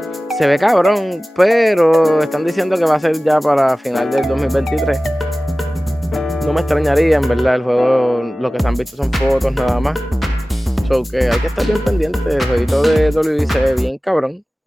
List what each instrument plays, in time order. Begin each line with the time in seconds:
Already playing: grand piano A3 C#4 E4 G#4 B4, synth pluck E5
0.02 shaker
0.14 shaker
0.30 synth pluck F#5, shaker
0.41 shaker
0.57 shaker
0.68 shaker
0.84 synth pluck E5, shaker
0.96 shaker
1.12 shaker
1.23 shaker
1.39 shaker
1.51 synth pluck E5, shaker
1.66 shaker
1.77 shaker
1.94 synth pluck C#5, shaker
2.03 grand piano A3 C#4 E4 G#4, shaker
2.07 grand piano C#5
2.21 shaker
2.32 shaker
2.48 shaker
2.60 shaker
2.75 shaker
2.86 shaker
3.03 shaker
3.14 shaker
3.30 shaker
3.42 shaker
3.58 shaker
3.69 shaker
3.84 shaker
3.94 grand piano A3 D4 E4 F#4, shaker
3.98 grand piano D5
4.12 shaker
4.18 synth pluck F#5
4.23 sub bass D2, synth pluck E5, low conga, shaker
4.39 shaker
4.50 high conga, shaker
4.66 synth pluck F#5, shaker
4.78 synth pluck E5, shaker
4.94 shaker
5.05 synth pluck D5, low conga, shaker
5.21 cross-stick, shaker
5.32 shaker
5.48 high conga, shaker
5.59 cross-stick, shaker
5.75 high conga, shaker
5.87 low conga, shaker
6.03 high conga, shaker
6.12 grand piano A3 D4 E4 F#4, low conga, shaker
6.16 grand piano D5
6.30 high conga, shaker
6.41 low conga, shaker
6.57 shaker
6.68 high conga, shaker
6.84 shaker
6.96 shaker
7.12 shaker
7.23 cross-stick, low conga, shaker
7.39 cross-stick, shaker
7.77 grand piano A3 D4 E4 F#4 E5
8.60 kick, shaker
8.75 shaker
8.86 shaker
9.03 log drum bass A1, shaker
9.14 kick, clap, shaker
9.30 shaker
9.41 log drum bass G#1, shaker
9.57 cross-stick, shaker
9.68 log drum bass A1, kick, shaker
9.84 log drum bass A1, shaker
9.96 cross-stick, shaker
10.12 log drum bass B1, shaker
10.23 log drum bass G#1, kick, clap, shaker
10.39 shaker
10.50 log drum bass A1, open hi-hat, shaker
10.66 log drum bass B1, shaker
10.78 log drum bass A1, kick, shaker
10.93 shaker
11.05 shaker
11.21 log drum bass A1, shaker
11.32 kick, clap, shaker
11.48 shaker
11.59 log drum bass G#1, cross-stick, snare, shaker
11.75 cross-stick, shaker
11.87 kick, shaker
12.03 shaker
12.14 log drum bass A1, cross-stick, shaker
12.30 shaker
12.41 kick, clap, shaker
12.57 log drum bass C#2, shaker
12.68 log drum bass D2, open hi-hat, shaker
12.84 cross-stick, snare, shaker
12.96 kick, shaker
13.12 shaker
13.23 shaker
13.39 log drum bass D2, shaker
13.50 kick, clap, shaker
13.66 shaker
13.77 log drum bass B1, shaker